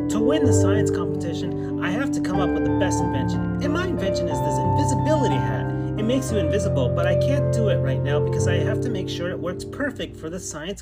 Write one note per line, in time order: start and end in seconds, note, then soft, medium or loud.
0.00 0.43 E2 medium
0.00 0.43 B2 medium
0.00 2.36 G3 medium
0.00 1.69 D4 medium
0.00 2.36 B4 medium
0.00 3.05 D5 medium
0.00 0.43 E5 medium
0.09 1.39 B3 soft
0.09 0.64 A4 medium
0.43 2.37 G2 medium
0.43 2.36 G4 medium
0.75 2.36 D3 medium
1.08 2.36 F#3 medium
1.41 2.02 B3 medium
1.70 4.33 D4 medium
2.04 2.36 B3 medium
2.33 4.33 D2 medium
2.33 2.88 G5 loud
2.67 4.33 A2 medium
2.67 4.29 A5 medium
2.98 4.33 F3 medium
2.98 3.54 G5 loud
3.33 3.96 C4 medium
3.33 4.34 F5 loud
3.64 4.33 F4 medium
3.64 4.20 D#5 medium
3.97 5.29 C4 medium
3.97 4.33 D5 medium
4.30 6.31 C2 medium
4.30 4.87 A5 loud
4.63 6.31 G2 medium
4.63 6.31 A#5 medium
4.98 6.97 G3 medium
4.98 5.25 A5 loud
5.15 5.42 F5 medium
5.30 5.95 C4 medium
5.30 9.21 G5 loud
5.63 6.31 D#4 medium
5.63 6.19 F5 medium
5.96 7.70 C4 medium
5.96 6.32 D#5 medium
6.12 6.40 C5 medium
6.28 8.44 F2 medium
6.28 6.86 D5 loud
6.63 8.45 C3 soft
6.63 7.22 D#5 medium
6.98 8.37 G3 soft
6.98 7.58 D5 medium
7.35 8.03 A3 soft
7.35 8.46 C5 medium
7.71 8.46 C4 soft
7.86 8.17 A#4 medium
8.04 8.39 A3 soft
8.04 10.56 A4 medium
8.25 8.39 F4 medium
8.37 10.56 G2 medium
8.37 10.56 G3 soft
8.37 10.56 A3 soft
8.37 10.56 F4 soft
8.42 10.56 G4 medium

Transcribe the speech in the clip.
To win the science competition, I have to come up with the best invention. And my invention is this invisibility hat. It makes you invisible, but I can't do it right now because I have to make sure it works perfect for the science